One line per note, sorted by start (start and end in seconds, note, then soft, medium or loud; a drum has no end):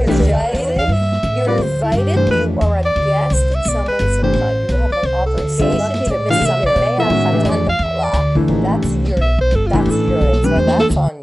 0.00 0.19 B1 medium
0.07 0.19 E3 medium
0.07 0.20 A3 medium
0.07 0.20 D4 medium
0.07 0.20 G4 loud
0.07 kick medium
0.07 crash medium
0.20 0.40 D2 medium
0.41 muted upright bass stroke soft
0.54 0.87 E2 medium
0.54 hi-hat pedal medium
0.54 ride medium
0.76 0.94 F5 medium
0.76 kick medium
0.88 1.22 G2 medium
0.88 ride medium
0.92 1.47 E5 medium
1.01 snare soft
1.12 snare soft
1.23 1.57 A2 medium
1.23 hi-hat pedal medium
1.23 ride medium
1.45 1.57 G3 medium
1.45 1.58 C4 medium
1.45 1.58 F4 medium
1.45 1.58 B4 medium
1.45 1.64 D5 medium
1.45 ride soft
1.58 1.91 D2 medium
1.58 ride medium
1.63 1.82 C5 medium
1.84 1.99 E4 medium
1.92 2.26 G2 medium
1.92 hi-hat pedal medium
1.92 ride medium
1.97 2.16 G4 medium
2.13 2.60 E3 medium
2.13 2.60 A3 medium
2.13 2.60 D4 medium
2.13 2.60 G4 medium
2.13 2.28 C5 loud
2.13 ride soft
2.27 2.61 F2 medium
2.27 ride medium
2.31 2.43 B4 loud
2.61 2.95 E2 medium
2.61 hi-hat pedal medium
2.61 ride medium
2.83 3.35 D5 loud
2.83 ride soft
2.96 3.29 D2 medium
2.96 ride medium
3.30 3.64 C2 medium
3.30 3.56 C5 medium
3.30 hi-hat pedal soft
3.30 ride medium
3.52 3.70 E5 loud
3.52 ride soft
3.65 3.86 B1 medium
3.65 3.87 D5 loud
3.65 ride medium
3.86 4.20 B4 loud
3.86 muted upright bass stroke soft
3.86 ride soft
3.99 4.33 G1 medium
3.99 hi-hat pedal medium
3.99 ride medium
4.22 4.34 E3 medium
4.22 4.34 A3 medium
4.22 4.34 D4 medium
4.22 4.34 G4 medium
4.22 4.74 C5 loud
4.33 4.68 A1 medium
4.33 ride medium
4.69 4.89 B1 medium
4.69 4.92 B4 medium
4.69 hi-hat pedal medium
4.69 ride medium
4.90 5.07 D5 loud
4.90 muted upright bass stroke soft
5.03 5.36 C2 medium
5.03 5.25 C5 medium
5.03 ride medium
5.26 5.58 A4 medium
5.37 5.71 D2 medium
5.37 hi-hat pedal medium
5.37 ride medium
5.59 5.72 D3 medium
5.59 5.72 G3 medium
5.59 5.72 C4 medium
5.59 5.72 F4 medium
5.59 6.12 E5 medium
5.59 kick medium
5.59 ride soft
5.72 6.06 G2 medium
5.72 ride medium
5.94 snare medium
5.94 ride medium
6.06 6.40 A2 medium
6.06 6.30 D5 medium
6.06 hi-hat pedal medium
6.29 6.41 E3 medium
6.29 6.41 A3 medium
6.29 6.41 D4 medium
6.29 6.41 G4 medium
6.29 6.47 F5 loud
6.29 ride soft
6.41 6.75 C3 medium
6.41 ride medium
6.45 6.65 E5 loud
6.63 6.97 D5 loud
6.63 kick medium
6.76 7.09 B2 medium
6.76 hi-hat pedal medium
6.76 ride medium
6.98 7.09 F3 medium
6.98 7.10 B3 medium
6.98 7.10 E4 medium
6.98 7.10 A4 medium
6.98 7.51 E5 loud
7.10 7.43 A2 medium
7.10 7.30 D#3 medium
7.10 7.30 G#3 medium
7.10 7.30 C#4 medium
7.10 7.31 F#4 medium
7.10 ride medium
7.32 7.62 E3 medium
7.32 7.63 A3 medium
7.32 7.63 D4 medium
7.32 7.63 G4 medium
7.44 7.78 F2 medium
7.44 hi-hat pedal medium
7.44 ride medium
7.49 7.68 D5 medium
7.66 7.85 F5 loud
7.66 kick soft
7.79 8.12 E2 medium
7.79 ride medium
7.83 8.05 E5 loud
8.03 8.37 D5 medium
8.13 8.47 D2 medium
8.13 hi-hat pedal medium
8.13 ride medium
8.35 8.69 E3 medium
8.35 8.69 A3 medium
8.35 8.69 D4 medium
8.35 8.81 E4 medium
8.35 kick medium
8.48 8.82 A1 medium
8.48 8.68 F3 medium
8.48 8.68 A#3 medium
8.48 8.68 D#4 medium
8.48 8.69 G#4 medium
8.48 ride medium
8.70 9.01 E3 medium
8.70 9.01 A3 medium
8.70 9.01 D4 medium
8.70 9.01 G4 medium
8.82 9.16 C2 medium
8.82 hi-hat pedal medium
8.82 ride medium
9.04 snare soft
9.17 9.51 B1 medium
9.17 ride medium
9.21 9.40 E5 loud
9.39 9.57 C5 loud
9.39 kick medium
9.51 9.86 G1 medium
9.51 hi-hat pedal medium
9.51 ride medium
9.55 9.68 A4 medium
9.67 9.81 F4 medium
9.73 10.18 E3 medium
9.73 10.19 A3 medium
9.73 10.19 D4 medium
9.73 10.19 E4 medium
9.73 kick medium
9.73 ride soft
9.79 9.92 G4 medium
9.85 10.20 A1 medium
9.85 ride medium
9.91 10.46 A4 medium
10.08 kick medium
10.20 10.54 B1 medium
10.20 hi-hat pedal medium
10.32 snare medium
10.43 10.88 E3 medium
10.43 10.88 A3 medium
10.43 10.88 D4 medium
10.43 10.88 G4 medium
10.43 10.60 B4 loud
10.43 high tom medium
10.55 10.89 E2 medium
10.55 10.79 C5 loud
10.55 high tom medium
10.67 snare medium
10.78 10.87 A4 loud
10.78 snare loud
10.89 11.09 D2 medium
10.89 snare medium
10.89 hi-hat pedal medium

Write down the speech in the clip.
it's invited. You're invited. You are a guest at someone's simcha. You have an obligation lucky to to be here. misamea chatan Yeah. v'kala. That's your that's your Right. mitzvah. That's on